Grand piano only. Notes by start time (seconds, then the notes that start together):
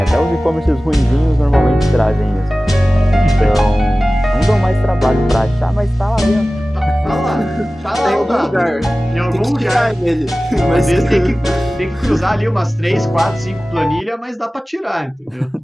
0.11 A#4 F5 F#5 A#5
1.53 D#3 G#3 C#4 F#4
2.51 D#5
2.73 C#5
2.96 D#5
3.13 F5
3.38 F#5
3.59 G#5
3.79 F#5
4.01 F5
4.24 D#5
5.01 D3 G#3 A#3 F4
6.22 D5
6.81 F#5
7.02 D#3 G#3
7.09 C#4 G#4 C#5 F5
7.14 F#4
7.97 A#4 C#5 F#5
8.51 A#3 D#4 G#4
8.85 C#5 F5 G#5
10.32 F#5
10.53 D#3 G#3
10.59 C#4 G#4 C#5 F5
10.64 F4
11.44 G#4 C#5
11.48 F4
12.90 C#3 F#3 B3
12.96 E4
13.18 E5
13.76 A5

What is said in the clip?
Até os e-commerces ruinzinhos normalmente trazem isso. Então, uns dão mais trabalho para achar, mas tá lá dentro. Tá, tá lá, tá lá. Em algum lugar. Em algum lugar. Ele. Mas... Às vezes tem que, tem que cruzar ali umas 3, 4, 5 planilhas, mas dá para tirar, entendeu?